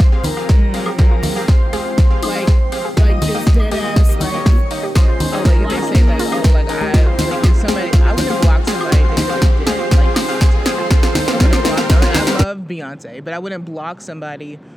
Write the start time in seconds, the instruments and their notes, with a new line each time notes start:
Already playing: analog synth pad F3 G#3 C4 G5, analog synth lead C5, digital synth lead C6, riser
0.12 supersaw synth C4 G4 G#4 F5
0.24 synth pluck D#4, analog synth lead A#4, digital synth lead A#5, open hi-hat, low conga
0.36 supersaw synth C4 G4 G#4 F5, synth pluck F5, high woodblock
0.49 synth pluck G#4, kick, snare
0.74 supersaw synth C4 G4 G#4 F5, synth pluck F5, open hi-hat
0.86 synth pluck G#4, high woodblock
0.98 supersaw synth C4 G4 G#4 F5, synth pluck F4, analog synth lead A#4, digital synth lead A#5, kick, snare
1.11 synth pluck F4
1.23 synth pluck D#4, open hi-hat, low conga
1.35 supersaw synth C4 G4 G#4 F5, synth pluck F5, high woodblock
1.48 synth pluck G#4, analog synth lead C5, digital synth lead C6, kick, snare
1.73 supersaw synth C4 G4 G#4 F5, synth pluck G#4, open hi-hat, high conga, high woodblock
1.86 synth pluck F4
1.98 synth pluck F5, kick, snare
2.10 supersaw synth C4 G4 G#4 F5
2.23 synth pluck D#4, open hi-hat, high woodblock
2.35 supersaw synth C4 G4 G#4 F5, synth pluck F5
2.47 synth pluck G#4, kick, snare
2.72 supersaw synth C4 G4 G#4 F5, synth pluck F5, open hi-hat, high woodblock
2.85 synth pluck G#4
2.97 analog synth pad D#3 G3 A#3, supersaw synth A#3 D#4 G4 D#5, synth pluck F4, analog synth lead D#5, digital synth lead D#6, kick, snare
3.10 synth pluck F4, high woodblock
3.22 synth pluck D#4, open hi-hat, low conga
3.34 supersaw synth A#3 D#4 G4 D#5, synth pluck F5
3.47 synth pluck G4, kick, snare
3.60 high woodblock
3.71 supersaw synth A#3 D#4 G4 D#5, synth pluck G4, analog synth lead D#5, digital synth lead D#6, open hi-hat, high conga
3.84 synth pluck F4
3.96 synth pluck F5, kick, snare
4.09 supersaw synth A#3 D#4 G4 D#5, high woodblock
4.20 synth pluck D#4, analog synth lead C#5, digital synth lead C#6, open hi-hat, low conga
4.34 supersaw synth A#3 D#4 G4 D#5, synth pluck F5
4.45 synth pluck G4, kick, snare, high woodblock
4.71 supersaw synth A#3 D#4 G4 D#5, synth pluck F5, open hi-hat
4.83 synth pluck G4
4.95 analog synth pad D#3 G#3 C#4 G#4, supersaw synth C#4 D#4 G#4 D#5, synth pluck F4, analog synth lead C5, digital synth lead C6, kick, snare, high woodblock
5.08 synth pluck F4
5.20 synth pluck D#4, open hi-hat, low conga
5.33 supersaw synth C#4 D#4 G#4 D#5, synth pluck F5
5.45 synth pluck G#4, analog synth lead A#4, digital synth lead A#5, kick, snare, high woodblock
5.70 supersaw synth C#4 D#4 G#4 D#5, synth pluck G#4, open hi-hat, high conga
5.82 synth pluck F4, high woodblock
5.95 synth pluck F5, kick, snare
6.07 supersaw synth C#4 D#4 G#4 D#5
6.19 synth pluck F4, open hi-hat
6.32 supersaw synth C#4 D#4 G#4 D#5, synth pluck G4, high woodblock
6.44 synth pluck C5, kick, snare
6.69 supersaw synth C#4 D#4 G#4 D#5, synth pluck A#4, open hi-hat
6.81 synth pluck G4, high conga, high woodblock
6.94 analog synth pad F3 G#3 C4 G5, supersaw synth C4 G4 G#4 F5, synth pluck F4, analog synth lead C5, digital synth lead C6, kick, snare, high woodblock
7.06 synth pluck F4
7.19 synth pluck D#4, snare, open hi-hat, low conga
7.31 supersaw synth C4 G4 G#4 F5, synth pluck F5
7.43 synth pluck G#4, kick, snare, high woodblock
7.68 supersaw synth C4 G4 G#4 F5, synth pluck G#4, analog synth lead C5, digital synth lead C6, snare, open hi-hat, high conga
7.81 synth pluck F4
7.93 supersaw synth C4 G4 G#4 F5, synth pluck F4, analog synth lead C5, digital synth lead C6, kick, snare, high woodblock
8.05 synth pluck F4
8.17 synth pluck D#4, snare, open hi-hat, low conga
8.30 supersaw synth C4 G4 G#4 F5, synth pluck F5, high woodblock
8.42 synth pluck G#4, kick, snare
8.67 supersaw synth C4 G4 G#4 F5, synth pluck G#4, analog synth lead C5, digital synth lead C6, snare, open hi-hat
8.80 synth pluck F4, high woodblock
8.92 supersaw synth C4 G4 G#4 F5, synth pluck F4, analog synth lead C5, digital synth lead C6, kick, snare
9.05 synth pluck F4
9.17 synth pluck D#4, snare, open hi-hat, low conga
9.29 supersaw synth C4 G4 G#4 F5, synth pluck F5, high woodblock
9.42 synth pluck G#4, kick, snare
9.66 supersaw synth C4 G4 G#4 F5, synth pluck G#4, analog synth lead C5, digital synth lead C6, snare, open hi-hat, high conga, high woodblock
9.79 synth pluck F4
9.91 supersaw synth C4 G4 G#4 F5, synth pluck F4, analog synth lead C5, digital synth lead C6, kick, snare
10.04 synth pluck F4
10.15 synth pluck D#4, snare, open hi-hat, high woodblock
10.29 supersaw synth C4 G4 G#4 F5, synth pluck F5
10.41 synth pluck G#4, kick, snare
10.65 supersaw synth C4 G4 G#4 F5, synth pluck G#4, analog synth lead C5, digital synth lead C6, snare, open hi-hat, high woodblock
10.78 synth pluck F4
10.90 analog synth pad D#3 G3 A#3 G4, supersaw synth C4 G4 F5, synth pluck F4, analog synth lead C5, digital synth lead C6, kick, snare
11.03 synth pluck F4, snare, high woodblock
11.15 synth pluck D#4, snare, open hi-hat, low conga
11.28 supersaw synth C4 G4 F5, synth pluck F5, snare
11.40 supersaw synth C4 G4 F5, synth pluck F4, analog synth lead C5, digital synth lead C6, kick, snare
11.52 synth pluck F4, snare, high woodblock
11.65 synth pluck D#4, snare, open hi-hat, high conga
11.77 supersaw synth C4 G4 F5, synth pluck F5, snare
11.89 supersaw synth C4 G4 F5, synth pluck F4, analog synth lead C5, digital synth lead C6, kick, snare
12.02 synth pluck F4, snare, high woodblock
12.14 synth pluck D#4, snare, open hi-hat, low conga
12.27 supersaw synth C4 G4 F5, synth pluck F5, snare
12.39 synth pluck F4, supersaw synth G4 F5, analog synth lead C5, digital synth lead C6, kick, snare, high woodblock